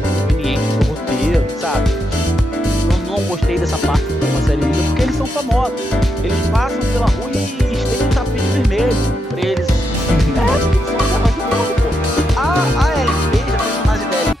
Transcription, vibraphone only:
0.00 0.15 G4 medium
0.19 0.31 A4 medium
0.30 1.04 B4 medium
1.34 1.58 B4 loud
1.60 1.87 A4 medium
1.86 1.98 G4 loud
2.12 3.13 E4 medium
3.43 3.67 A#4 loud
3.69 3.96 A4 medium
3.95 4.22 G4 loud
4.21 5.22 D#4 medium
5.52 5.79 B4 loud
5.79 6.27 G4 medium
6.31 6.55 G4 medium
6.56 7.31 B4 medium
7.60 7.84 B4 loud
7.86 8.10 G4 medium
8.11 8.36 A4 loud
8.36 9.38 G4 medium
9.42 9.69 C5 loud
9.69 10.17 B4 loud
10.21 10.48 A4 loud
10.47 11.21 G4 medium
11.52 11.64 B4 loud
11.78 12.32 A#4 loud
12.29 12.57 A4 medium
12.55 13.30 A#4 loud

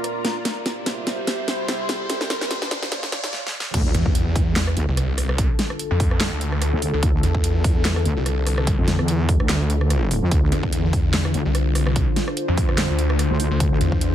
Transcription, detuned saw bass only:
3.95 4.75 E2 loud
4.88 5.48 C2 medium
5.91 6.30 F2 loud
6.32 6.71 D2 loud
6.93 7.01 D2 loud
7.23 8.04 E2 loud
8.17 8.77 C2 loud
10.52 11.33 E2 medium
11.45 12.05 C2 medium
12.48 12.88 F2 medium
12.89 13.29 D2 loud
13.51 13.59 D2 loud
13.81 14.14 E2 loud

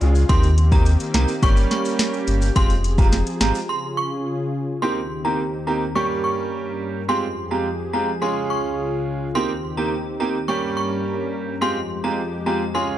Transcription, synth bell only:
0.29 0.40 C6 loud
0.72 0.83 A#5 medium
1.14 1.26 A#5 medium
1.43 1.54 C#6 medium
1.71 1.82 C#6 medium
2.56 2.67 C6 loud
2.98 3.10 A#5 medium
3.41 3.52 A#5 medium
3.69 3.80 C6 medium
3.97 4.08 C#6 medium
4.82 4.93 C6 medium
5.25 5.36 A#5 medium
5.67 5.78 A#5 medium
5.96 6.07 C#6 medium
6.24 6.35 C#6 medium
7.09 7.20 C6 loud
7.51 7.62 A#5 medium
7.93 8.05 A#5 medium
8.22 8.33 C6 medium
8.50 8.61 C#6 medium
9.35 9.46 C6 loud
9.77 9.89 A#5 medium
10.20 10.31 A#5 medium
10.48 10.59 C#6 medium
10.77 10.88 C#6 medium
11.62 11.73 C6 loud
12.04 12.15 A#5 medium
12.46 12.58 A#5 medium
12.75 12.86 C6 medium

